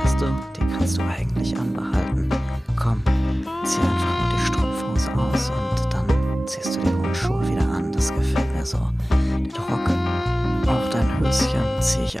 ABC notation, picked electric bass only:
X:1
M:4/4
L:1/16
Q:1/4=79
K:Cm
V:1 name="Picked electric bass" clef=bass
C,,2 z2 F,,2 B,,,2 z3 C,,3 B,,,2 | C,,2 z2 F,,2 B,,,2 z3 C,,3 B,,,2 | C,,2 z2 F,,2 B,,,2 z3 C,,3 B,,,2 | C,,2 z2 F,,2 B,,,2 z3 C,,3 B,,,2 |]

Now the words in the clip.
weißt du, die kannst du eigentlich anbehalten. Komm, zieh einfach nur die Strumpfhose aus und dann ziehst du die hohen Schuhe wieder an. Das gefällt mir so. Den Rock, auch dein Höschen ziehe ich